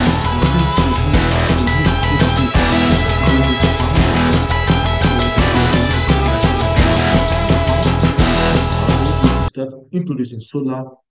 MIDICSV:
0, 0, Header, 1, 6, 480
1, 0, Start_track
1, 0, Key_signature, 4, "major"
1, 0, Tempo, 352526
1, 1539, Time_signature, 4, 2, 24, 8
1, 12911, End_track
2, 0, Start_track
2, 0, Title_t, "Lead electric guitar"
2, 0, Program_c, 0, 29
2, 112, Note_on_c, 0, 67, 80
2, 123, Note_on_c, 0, 71, 91
2, 327, Note_off_c, 0, 67, 0
2, 334, Note_off_c, 0, 71, 0
2, 350, Note_on_c, 0, 71, 89
2, 1278, Note_off_c, 0, 71, 0
2, 2280, Note_on_c, 0, 83, 91
2, 2505, Note_off_c, 0, 83, 0
2, 2541, Note_on_c, 0, 79, 91
2, 2757, Note_off_c, 0, 79, 0
2, 2773, Note_on_c, 0, 83, 88
2, 2993, Note_off_c, 0, 83, 0
2, 2995, Note_on_c, 0, 79, 94
2, 3224, Note_off_c, 0, 79, 0
2, 3232, Note_on_c, 0, 76, 75
2, 3463, Note_off_c, 0, 76, 0
2, 3470, Note_on_c, 0, 74, 73
2, 3707, Note_off_c, 0, 74, 0
2, 3707, Note_on_c, 0, 76, 97
2, 5106, Note_off_c, 0, 76, 0
2, 6144, Note_on_c, 0, 83, 93
2, 6360, Note_off_c, 0, 83, 0
2, 6361, Note_on_c, 0, 79, 97
2, 6588, Note_off_c, 0, 79, 0
2, 6614, Note_on_c, 0, 76, 100
2, 6826, Note_off_c, 0, 76, 0
2, 6832, Note_on_c, 0, 79, 97
2, 7063, Note_off_c, 0, 79, 0
2, 7076, Note_on_c, 0, 76, 92
2, 7305, Note_off_c, 0, 76, 0
2, 7347, Note_on_c, 0, 74, 95
2, 7548, Note_off_c, 0, 74, 0
2, 7553, Note_on_c, 0, 71, 85
2, 7800, Note_off_c, 0, 71, 0
2, 7800, Note_on_c, 0, 74, 93
2, 8072, Note_off_c, 0, 74, 0
2, 8072, Note_on_c, 0, 71, 91
2, 8282, Note_off_c, 0, 71, 0
2, 8295, Note_on_c, 0, 67, 94
2, 8513, Note_off_c, 0, 67, 0
2, 8545, Note_on_c, 0, 64, 98
2, 8758, Note_off_c, 0, 64, 0
2, 8782, Note_on_c, 0, 67, 109
2, 8996, Note_off_c, 0, 67, 0
2, 8997, Note_on_c, 0, 64, 95
2, 9216, Note_off_c, 0, 64, 0
2, 9232, Note_on_c, 0, 64, 97
2, 10620, Note_off_c, 0, 64, 0
2, 12911, End_track
3, 0, Start_track
3, 0, Title_t, "Transistor combo organ"
3, 0, Program_c, 1, 18
3, 0, Note_on_c, 1, 68, 65
3, 0, Note_on_c, 1, 71, 63
3, 0, Note_on_c, 1, 76, 73
3, 3392, Note_off_c, 1, 68, 0
3, 3406, Note_off_c, 1, 71, 0
3, 3415, Note_off_c, 1, 76, 0
3, 3454, Note_on_c, 1, 68, 60
3, 3485, Note_on_c, 1, 71, 57
3, 3540, Note_on_c, 1, 76, 80
3, 7216, Note_off_c, 1, 68, 0
3, 7233, Note_on_c, 1, 68, 69
3, 7263, Note_off_c, 1, 71, 0
3, 7267, Note_off_c, 1, 76, 0
3, 7280, Note_on_c, 1, 71, 64
3, 7283, Note_on_c, 1, 76, 71
3, 11044, Note_off_c, 1, 68, 0
3, 11068, Note_off_c, 1, 71, 0
3, 11070, Note_off_c, 1, 76, 0
3, 11072, Note_on_c, 1, 68, 84
3, 11104, Note_on_c, 1, 71, 76
3, 11120, Note_on_c, 1, 76, 83
3, 12911, Note_off_c, 1, 68, 0
3, 12911, Note_off_c, 1, 71, 0
3, 12911, Note_off_c, 1, 76, 0
3, 12911, End_track
4, 0, Start_track
4, 0, Title_t, "Distorted electric guitar"
4, 0, Program_c, 2, 30
4, 1543, Note_on_c, 2, 47, 108
4, 1544, Note_on_c, 2, 52, 96
4, 1547, Note_on_c, 2, 40, 100
4, 1734, Note_off_c, 2, 47, 0
4, 1734, Note_off_c, 2, 52, 0
4, 1736, Note_off_c, 2, 40, 0
4, 1777, Note_on_c, 2, 40, 104
4, 1785, Note_on_c, 2, 47, 102
4, 1805, Note_on_c, 2, 52, 104
4, 1971, Note_off_c, 2, 40, 0
4, 1975, Note_off_c, 2, 47, 0
4, 1986, Note_off_c, 2, 52, 0
4, 3465, Note_on_c, 2, 47, 111
4, 3466, Note_on_c, 2, 40, 96
4, 3486, Note_on_c, 2, 52, 105
4, 3658, Note_off_c, 2, 47, 0
4, 3659, Note_off_c, 2, 40, 0
4, 3669, Note_off_c, 2, 52, 0
4, 3697, Note_on_c, 2, 40, 110
4, 3712, Note_on_c, 2, 47, 95
4, 3717, Note_on_c, 2, 52, 108
4, 3895, Note_off_c, 2, 40, 0
4, 3902, Note_off_c, 2, 47, 0
4, 3905, Note_off_c, 2, 52, 0
4, 5378, Note_on_c, 2, 40, 97
4, 5383, Note_on_c, 2, 47, 87
4, 5386, Note_on_c, 2, 52, 101
4, 5576, Note_off_c, 2, 40, 0
4, 5578, Note_off_c, 2, 47, 0
4, 5580, Note_off_c, 2, 52, 0
4, 5617, Note_on_c, 2, 40, 100
4, 5627, Note_on_c, 2, 47, 117
4, 5636, Note_on_c, 2, 52, 113
4, 5816, Note_off_c, 2, 40, 0
4, 5820, Note_off_c, 2, 47, 0
4, 5825, Note_off_c, 2, 52, 0
4, 7310, Note_on_c, 2, 40, 97
4, 7328, Note_on_c, 2, 47, 93
4, 7329, Note_on_c, 2, 52, 112
4, 7501, Note_off_c, 2, 40, 0
4, 7510, Note_off_c, 2, 47, 0
4, 7510, Note_off_c, 2, 52, 0
4, 7562, Note_on_c, 2, 40, 102
4, 7566, Note_on_c, 2, 47, 111
4, 7568, Note_on_c, 2, 52, 117
4, 7747, Note_off_c, 2, 40, 0
4, 7748, Note_off_c, 2, 47, 0
4, 7750, Note_off_c, 2, 52, 0
4, 9194, Note_on_c, 2, 40, 89
4, 9207, Note_on_c, 2, 47, 111
4, 9220, Note_on_c, 2, 52, 109
4, 9400, Note_off_c, 2, 40, 0
4, 9407, Note_off_c, 2, 47, 0
4, 9413, Note_off_c, 2, 52, 0
4, 9471, Note_on_c, 2, 40, 105
4, 9478, Note_on_c, 2, 47, 98
4, 9479, Note_on_c, 2, 52, 113
4, 9658, Note_off_c, 2, 40, 0
4, 9662, Note_off_c, 2, 47, 0
4, 9662, Note_off_c, 2, 52, 0
4, 11137, Note_on_c, 2, 40, 100
4, 11154, Note_on_c, 2, 47, 97
4, 11158, Note_on_c, 2, 52, 108
4, 11328, Note_off_c, 2, 40, 0
4, 11337, Note_off_c, 2, 47, 0
4, 11339, Note_off_c, 2, 52, 0
4, 11343, Note_on_c, 2, 40, 98
4, 11356, Note_on_c, 2, 47, 104
4, 11359, Note_on_c, 2, 52, 111
4, 11550, Note_off_c, 2, 40, 0
4, 11557, Note_off_c, 2, 47, 0
4, 11558, Note_off_c, 2, 52, 0
4, 12911, End_track
5, 0, Start_track
5, 0, Title_t, "Picked electric bass"
5, 0, Program_c, 3, 34
5, 84, Note_on_c, 3, 28, 95
5, 261, Note_off_c, 3, 28, 0
5, 326, Note_on_c, 3, 28, 105
5, 503, Note_off_c, 3, 28, 0
5, 568, Note_on_c, 3, 37, 92
5, 919, Note_off_c, 3, 37, 0
5, 1053, Note_on_c, 3, 28, 97
5, 1229, Note_off_c, 3, 28, 0
5, 1310, Note_on_c, 3, 28, 89
5, 1480, Note_off_c, 3, 28, 0
5, 1547, Note_on_c, 3, 28, 102
5, 1718, Note_off_c, 3, 28, 0
5, 1778, Note_on_c, 3, 28, 93
5, 1953, Note_off_c, 3, 28, 0
5, 2031, Note_on_c, 3, 28, 84
5, 2201, Note_off_c, 3, 28, 0
5, 2264, Note_on_c, 3, 28, 90
5, 2437, Note_off_c, 3, 28, 0
5, 2516, Note_on_c, 3, 28, 85
5, 2685, Note_off_c, 3, 28, 0
5, 2739, Note_on_c, 3, 28, 88
5, 2915, Note_off_c, 3, 28, 0
5, 2963, Note_on_c, 3, 28, 92
5, 3319, Note_off_c, 3, 28, 0
5, 3483, Note_on_c, 3, 28, 108
5, 3651, Note_off_c, 3, 28, 0
5, 3687, Note_on_c, 3, 28, 98
5, 3868, Note_off_c, 3, 28, 0
5, 3943, Note_on_c, 3, 28, 85
5, 4119, Note_off_c, 3, 28, 0
5, 4174, Note_on_c, 3, 28, 92
5, 4353, Note_off_c, 3, 28, 0
5, 4399, Note_on_c, 3, 37, 95
5, 4757, Note_off_c, 3, 37, 0
5, 4901, Note_on_c, 3, 28, 88
5, 5078, Note_off_c, 3, 28, 0
5, 5167, Note_on_c, 3, 28, 84
5, 5334, Note_off_c, 3, 28, 0
5, 5418, Note_on_c, 3, 28, 98
5, 5581, Note_off_c, 3, 28, 0
5, 5626, Note_on_c, 3, 28, 94
5, 5800, Note_off_c, 3, 28, 0
5, 5862, Note_on_c, 3, 28, 94
5, 6038, Note_off_c, 3, 28, 0
5, 6118, Note_on_c, 3, 28, 102
5, 6288, Note_off_c, 3, 28, 0
5, 6343, Note_on_c, 3, 28, 84
5, 6519, Note_off_c, 3, 28, 0
5, 6570, Note_on_c, 3, 28, 104
5, 6750, Note_off_c, 3, 28, 0
5, 6821, Note_on_c, 3, 28, 100
5, 7170, Note_off_c, 3, 28, 0
5, 7327, Note_on_c, 3, 28, 107
5, 7493, Note_off_c, 3, 28, 0
5, 7559, Note_on_c, 3, 28, 90
5, 7728, Note_off_c, 3, 28, 0
5, 7809, Note_on_c, 3, 28, 92
5, 7974, Note_off_c, 3, 28, 0
5, 8022, Note_on_c, 3, 28, 100
5, 8197, Note_off_c, 3, 28, 0
5, 8268, Note_on_c, 3, 37, 87
5, 8613, Note_off_c, 3, 37, 0
5, 8752, Note_on_c, 3, 28, 103
5, 8922, Note_off_c, 3, 28, 0
5, 8992, Note_on_c, 3, 28, 79
5, 9162, Note_off_c, 3, 28, 0
5, 9251, Note_on_c, 3, 28, 109
5, 9414, Note_off_c, 3, 28, 0
5, 9459, Note_on_c, 3, 28, 98
5, 9633, Note_off_c, 3, 28, 0
5, 9703, Note_on_c, 3, 28, 91
5, 9876, Note_off_c, 3, 28, 0
5, 9947, Note_on_c, 3, 28, 104
5, 10118, Note_off_c, 3, 28, 0
5, 10195, Note_on_c, 3, 28, 92
5, 10362, Note_off_c, 3, 28, 0
5, 10440, Note_on_c, 3, 28, 98
5, 10605, Note_off_c, 3, 28, 0
5, 10661, Note_on_c, 3, 28, 100
5, 11006, Note_off_c, 3, 28, 0
5, 11146, Note_on_c, 3, 28, 100
5, 11556, Note_off_c, 3, 28, 0
5, 11611, Note_on_c, 3, 28, 77
5, 11819, Note_off_c, 3, 28, 0
5, 11850, Note_on_c, 3, 28, 101
5, 12058, Note_off_c, 3, 28, 0
5, 12079, Note_on_c, 3, 28, 98
5, 12498, Note_off_c, 3, 28, 0
5, 12567, Note_on_c, 3, 35, 101
5, 12775, Note_off_c, 3, 35, 0
5, 12800, Note_on_c, 3, 28, 85
5, 12911, Note_off_c, 3, 28, 0
5, 12911, End_track
6, 0, Start_track
6, 0, Title_t, "Drums"
6, 42, Note_on_c, 9, 54, 78
6, 79, Note_on_c, 9, 51, 96
6, 96, Note_on_c, 9, 38, 109
6, 167, Note_off_c, 9, 54, 0
6, 167, Note_on_c, 9, 54, 69
6, 215, Note_off_c, 9, 51, 0
6, 232, Note_off_c, 9, 38, 0
6, 284, Note_off_c, 9, 54, 0
6, 284, Note_on_c, 9, 54, 77
6, 333, Note_on_c, 9, 51, 74
6, 421, Note_off_c, 9, 54, 0
6, 469, Note_off_c, 9, 51, 0
6, 556, Note_on_c, 9, 54, 25
6, 569, Note_on_c, 9, 51, 91
6, 585, Note_on_c, 9, 38, 115
6, 677, Note_off_c, 9, 54, 0
6, 677, Note_on_c, 9, 54, 29
6, 705, Note_off_c, 9, 51, 0
6, 721, Note_off_c, 9, 38, 0
6, 793, Note_off_c, 9, 54, 0
6, 793, Note_on_c, 9, 54, 24
6, 805, Note_on_c, 9, 51, 81
6, 929, Note_off_c, 9, 54, 0
6, 941, Note_off_c, 9, 51, 0
6, 1028, Note_on_c, 9, 54, 82
6, 1046, Note_on_c, 9, 51, 101
6, 1062, Note_on_c, 9, 38, 123
6, 1164, Note_off_c, 9, 54, 0
6, 1182, Note_off_c, 9, 51, 0
6, 1198, Note_off_c, 9, 38, 0
6, 1275, Note_on_c, 9, 54, 69
6, 1301, Note_on_c, 9, 51, 72
6, 1411, Note_off_c, 9, 54, 0
6, 1437, Note_off_c, 9, 51, 0
6, 1546, Note_on_c, 9, 36, 100
6, 1551, Note_on_c, 9, 51, 90
6, 1568, Note_on_c, 9, 38, 120
6, 1653, Note_on_c, 9, 54, 27
6, 1683, Note_off_c, 9, 36, 0
6, 1688, Note_off_c, 9, 51, 0
6, 1704, Note_off_c, 9, 38, 0
6, 1763, Note_off_c, 9, 54, 0
6, 1763, Note_on_c, 9, 54, 59
6, 1785, Note_on_c, 9, 51, 76
6, 1899, Note_off_c, 9, 54, 0
6, 1920, Note_on_c, 9, 54, 28
6, 1921, Note_off_c, 9, 51, 0
6, 2020, Note_off_c, 9, 54, 0
6, 2020, Note_on_c, 9, 54, 87
6, 2025, Note_on_c, 9, 51, 94
6, 2041, Note_on_c, 9, 38, 92
6, 2154, Note_off_c, 9, 54, 0
6, 2154, Note_on_c, 9, 54, 73
6, 2161, Note_off_c, 9, 51, 0
6, 2177, Note_off_c, 9, 38, 0
6, 2274, Note_on_c, 9, 51, 69
6, 2281, Note_off_c, 9, 54, 0
6, 2281, Note_on_c, 9, 54, 79
6, 2403, Note_off_c, 9, 54, 0
6, 2403, Note_on_c, 9, 54, 30
6, 2410, Note_off_c, 9, 51, 0
6, 2516, Note_on_c, 9, 51, 104
6, 2531, Note_off_c, 9, 54, 0
6, 2531, Note_on_c, 9, 54, 28
6, 2532, Note_on_c, 9, 38, 120
6, 2652, Note_off_c, 9, 51, 0
6, 2654, Note_off_c, 9, 54, 0
6, 2654, Note_on_c, 9, 54, 29
6, 2668, Note_off_c, 9, 38, 0
6, 2764, Note_off_c, 9, 54, 0
6, 2764, Note_on_c, 9, 51, 88
6, 2764, Note_on_c, 9, 54, 27
6, 2884, Note_off_c, 9, 54, 0
6, 2884, Note_on_c, 9, 54, 28
6, 2900, Note_off_c, 9, 51, 0
6, 2985, Note_off_c, 9, 54, 0
6, 2985, Note_on_c, 9, 54, 90
6, 2997, Note_on_c, 9, 51, 109
6, 3013, Note_on_c, 9, 38, 121
6, 3115, Note_off_c, 9, 54, 0
6, 3115, Note_on_c, 9, 54, 31
6, 3133, Note_off_c, 9, 51, 0
6, 3149, Note_off_c, 9, 38, 0
6, 3210, Note_off_c, 9, 54, 0
6, 3210, Note_on_c, 9, 54, 81
6, 3240, Note_on_c, 9, 51, 80
6, 3346, Note_off_c, 9, 54, 0
6, 3376, Note_off_c, 9, 51, 0
6, 3475, Note_on_c, 9, 36, 113
6, 3482, Note_on_c, 9, 49, 100
6, 3490, Note_on_c, 9, 54, 33
6, 3498, Note_on_c, 9, 38, 118
6, 3585, Note_off_c, 9, 54, 0
6, 3585, Note_on_c, 9, 54, 30
6, 3611, Note_off_c, 9, 36, 0
6, 3618, Note_off_c, 9, 49, 0
6, 3635, Note_off_c, 9, 38, 0
6, 3708, Note_off_c, 9, 54, 0
6, 3708, Note_on_c, 9, 54, 74
6, 3728, Note_on_c, 9, 51, 82
6, 3844, Note_off_c, 9, 54, 0
6, 3864, Note_off_c, 9, 51, 0
6, 3952, Note_on_c, 9, 54, 88
6, 3964, Note_on_c, 9, 51, 95
6, 3981, Note_on_c, 9, 38, 104
6, 4063, Note_off_c, 9, 54, 0
6, 4063, Note_on_c, 9, 54, 78
6, 4100, Note_off_c, 9, 51, 0
6, 4117, Note_off_c, 9, 38, 0
6, 4184, Note_off_c, 9, 54, 0
6, 4184, Note_on_c, 9, 54, 85
6, 4209, Note_on_c, 9, 51, 81
6, 4320, Note_off_c, 9, 54, 0
6, 4345, Note_off_c, 9, 51, 0
6, 4415, Note_on_c, 9, 54, 26
6, 4440, Note_on_c, 9, 51, 102
6, 4457, Note_on_c, 9, 38, 118
6, 4537, Note_off_c, 9, 54, 0
6, 4537, Note_on_c, 9, 54, 31
6, 4576, Note_off_c, 9, 51, 0
6, 4593, Note_off_c, 9, 38, 0
6, 4653, Note_off_c, 9, 54, 0
6, 4653, Note_on_c, 9, 54, 25
6, 4681, Note_on_c, 9, 51, 77
6, 4789, Note_off_c, 9, 54, 0
6, 4817, Note_off_c, 9, 51, 0
6, 4910, Note_on_c, 9, 54, 78
6, 4933, Note_on_c, 9, 51, 106
6, 4949, Note_on_c, 9, 38, 126
6, 5046, Note_off_c, 9, 54, 0
6, 5069, Note_off_c, 9, 51, 0
6, 5086, Note_off_c, 9, 38, 0
6, 5138, Note_on_c, 9, 54, 68
6, 5171, Note_on_c, 9, 51, 78
6, 5274, Note_off_c, 9, 54, 0
6, 5285, Note_on_c, 9, 54, 21
6, 5307, Note_off_c, 9, 51, 0
6, 5380, Note_off_c, 9, 54, 0
6, 5380, Note_on_c, 9, 54, 23
6, 5411, Note_on_c, 9, 36, 109
6, 5420, Note_on_c, 9, 51, 93
6, 5436, Note_on_c, 9, 38, 118
6, 5516, Note_off_c, 9, 54, 0
6, 5520, Note_on_c, 9, 54, 23
6, 5548, Note_off_c, 9, 36, 0
6, 5556, Note_off_c, 9, 51, 0
6, 5573, Note_off_c, 9, 38, 0
6, 5656, Note_off_c, 9, 54, 0
6, 5667, Note_on_c, 9, 51, 74
6, 5803, Note_off_c, 9, 51, 0
6, 5866, Note_on_c, 9, 54, 67
6, 5893, Note_on_c, 9, 51, 95
6, 5909, Note_on_c, 9, 38, 101
6, 6002, Note_off_c, 9, 54, 0
6, 6014, Note_on_c, 9, 54, 63
6, 6029, Note_off_c, 9, 51, 0
6, 6046, Note_off_c, 9, 38, 0
6, 6111, Note_off_c, 9, 54, 0
6, 6111, Note_on_c, 9, 54, 79
6, 6140, Note_on_c, 9, 51, 70
6, 6247, Note_off_c, 9, 54, 0
6, 6276, Note_off_c, 9, 51, 0
6, 6362, Note_on_c, 9, 54, 23
6, 6378, Note_on_c, 9, 51, 89
6, 6394, Note_on_c, 9, 38, 110
6, 6478, Note_off_c, 9, 54, 0
6, 6478, Note_on_c, 9, 54, 27
6, 6514, Note_off_c, 9, 51, 0
6, 6530, Note_off_c, 9, 38, 0
6, 6597, Note_off_c, 9, 54, 0
6, 6597, Note_on_c, 9, 54, 22
6, 6609, Note_on_c, 9, 51, 82
6, 6733, Note_off_c, 9, 54, 0
6, 6746, Note_off_c, 9, 51, 0
6, 6836, Note_on_c, 9, 54, 80
6, 6852, Note_on_c, 9, 51, 105
6, 6869, Note_on_c, 9, 38, 127
6, 6973, Note_off_c, 9, 54, 0
6, 6989, Note_off_c, 9, 51, 0
6, 7005, Note_off_c, 9, 38, 0
6, 7068, Note_on_c, 9, 54, 74
6, 7101, Note_on_c, 9, 51, 77
6, 7204, Note_off_c, 9, 54, 0
6, 7237, Note_off_c, 9, 51, 0
6, 7319, Note_on_c, 9, 54, 25
6, 7325, Note_on_c, 9, 36, 111
6, 7330, Note_on_c, 9, 51, 104
6, 7347, Note_on_c, 9, 38, 120
6, 7451, Note_off_c, 9, 54, 0
6, 7451, Note_on_c, 9, 54, 27
6, 7461, Note_off_c, 9, 36, 0
6, 7467, Note_off_c, 9, 51, 0
6, 7483, Note_off_c, 9, 38, 0
6, 7570, Note_on_c, 9, 51, 74
6, 7572, Note_off_c, 9, 54, 0
6, 7572, Note_on_c, 9, 54, 57
6, 7706, Note_off_c, 9, 51, 0
6, 7708, Note_off_c, 9, 54, 0
6, 7797, Note_on_c, 9, 51, 102
6, 7798, Note_on_c, 9, 54, 75
6, 7814, Note_on_c, 9, 38, 111
6, 7914, Note_off_c, 9, 54, 0
6, 7914, Note_on_c, 9, 54, 74
6, 7934, Note_off_c, 9, 51, 0
6, 7950, Note_off_c, 9, 38, 0
6, 8039, Note_on_c, 9, 51, 79
6, 8043, Note_off_c, 9, 54, 0
6, 8043, Note_on_c, 9, 54, 77
6, 8175, Note_off_c, 9, 51, 0
6, 8180, Note_off_c, 9, 54, 0
6, 8288, Note_on_c, 9, 51, 104
6, 8290, Note_on_c, 9, 54, 29
6, 8305, Note_on_c, 9, 38, 111
6, 8404, Note_off_c, 9, 54, 0
6, 8404, Note_on_c, 9, 54, 30
6, 8425, Note_off_c, 9, 51, 0
6, 8441, Note_off_c, 9, 38, 0
6, 8515, Note_off_c, 9, 54, 0
6, 8515, Note_on_c, 9, 54, 27
6, 8520, Note_on_c, 9, 51, 83
6, 8651, Note_off_c, 9, 54, 0
6, 8657, Note_off_c, 9, 51, 0
6, 8728, Note_on_c, 9, 54, 92
6, 8751, Note_on_c, 9, 51, 111
6, 8767, Note_on_c, 9, 38, 119
6, 8864, Note_off_c, 9, 54, 0
6, 8887, Note_off_c, 9, 51, 0
6, 8904, Note_off_c, 9, 38, 0
6, 8972, Note_on_c, 9, 54, 79
6, 8994, Note_on_c, 9, 51, 80
6, 9108, Note_off_c, 9, 54, 0
6, 9116, Note_on_c, 9, 54, 28
6, 9130, Note_off_c, 9, 51, 0
6, 9225, Note_off_c, 9, 54, 0
6, 9225, Note_on_c, 9, 54, 30
6, 9236, Note_on_c, 9, 36, 115
6, 9240, Note_on_c, 9, 51, 106
6, 9256, Note_on_c, 9, 38, 115
6, 9328, Note_off_c, 9, 54, 0
6, 9328, Note_on_c, 9, 54, 31
6, 9372, Note_off_c, 9, 36, 0
6, 9376, Note_off_c, 9, 51, 0
6, 9392, Note_off_c, 9, 38, 0
6, 9443, Note_off_c, 9, 54, 0
6, 9443, Note_on_c, 9, 54, 68
6, 9484, Note_on_c, 9, 51, 71
6, 9558, Note_off_c, 9, 54, 0
6, 9558, Note_on_c, 9, 54, 30
6, 9620, Note_off_c, 9, 51, 0
6, 9668, Note_off_c, 9, 54, 0
6, 9668, Note_on_c, 9, 54, 85
6, 9711, Note_on_c, 9, 51, 80
6, 9727, Note_on_c, 9, 38, 107
6, 9798, Note_off_c, 9, 54, 0
6, 9798, Note_on_c, 9, 54, 78
6, 9847, Note_off_c, 9, 51, 0
6, 9863, Note_off_c, 9, 38, 0
6, 9912, Note_off_c, 9, 54, 0
6, 9912, Note_on_c, 9, 54, 100
6, 9966, Note_on_c, 9, 51, 77
6, 10048, Note_off_c, 9, 54, 0
6, 10058, Note_on_c, 9, 54, 33
6, 10102, Note_off_c, 9, 51, 0
6, 10193, Note_off_c, 9, 54, 0
6, 10193, Note_on_c, 9, 54, 30
6, 10195, Note_on_c, 9, 51, 91
6, 10211, Note_on_c, 9, 38, 122
6, 10330, Note_off_c, 9, 54, 0
6, 10330, Note_on_c, 9, 54, 33
6, 10331, Note_off_c, 9, 51, 0
6, 10347, Note_off_c, 9, 38, 0
6, 10440, Note_off_c, 9, 54, 0
6, 10440, Note_on_c, 9, 54, 29
6, 10448, Note_on_c, 9, 51, 78
6, 10542, Note_off_c, 9, 54, 0
6, 10542, Note_on_c, 9, 54, 30
6, 10584, Note_off_c, 9, 51, 0
6, 10655, Note_off_c, 9, 54, 0
6, 10655, Note_on_c, 9, 54, 114
6, 10699, Note_on_c, 9, 38, 78
6, 10791, Note_off_c, 9, 54, 0
6, 10835, Note_off_c, 9, 38, 0
6, 10890, Note_on_c, 9, 54, 90
6, 10938, Note_on_c, 9, 38, 103
6, 11026, Note_off_c, 9, 54, 0
6, 11034, Note_on_c, 9, 54, 27
6, 11074, Note_off_c, 9, 38, 0
6, 11151, Note_on_c, 9, 36, 121
6, 11152, Note_on_c, 9, 49, 117
6, 11168, Note_on_c, 9, 38, 127
6, 11170, Note_off_c, 9, 54, 0
6, 11287, Note_off_c, 9, 36, 0
6, 11288, Note_off_c, 9, 49, 0
6, 11304, Note_off_c, 9, 38, 0
6, 11625, Note_on_c, 9, 46, 66
6, 11627, Note_on_c, 9, 54, 96
6, 11641, Note_on_c, 9, 38, 108
6, 11761, Note_off_c, 9, 46, 0
6, 11761, Note_off_c, 9, 54, 0
6, 11761, Note_on_c, 9, 54, 30
6, 11777, Note_off_c, 9, 38, 0
6, 11869, Note_off_c, 9, 54, 0
6, 11869, Note_on_c, 9, 54, 86
6, 12005, Note_off_c, 9, 54, 0
6, 12082, Note_on_c, 9, 46, 75
6, 12099, Note_on_c, 9, 38, 119
6, 12103, Note_on_c, 9, 54, 30
6, 12218, Note_off_c, 9, 46, 0
6, 12221, Note_off_c, 9, 54, 0
6, 12221, Note_on_c, 9, 54, 30
6, 12235, Note_off_c, 9, 38, 0
6, 12326, Note_off_c, 9, 54, 0
6, 12326, Note_on_c, 9, 54, 79
6, 12462, Note_off_c, 9, 54, 0
6, 12567, Note_on_c, 9, 46, 72
6, 12569, Note_on_c, 9, 54, 96
6, 12583, Note_on_c, 9, 38, 126
6, 12703, Note_off_c, 9, 46, 0
6, 12705, Note_off_c, 9, 54, 0
6, 12719, Note_off_c, 9, 38, 0
6, 12820, Note_on_c, 9, 54, 32
6, 12911, Note_off_c, 9, 54, 0
6, 12911, End_track
0, 0, End_of_file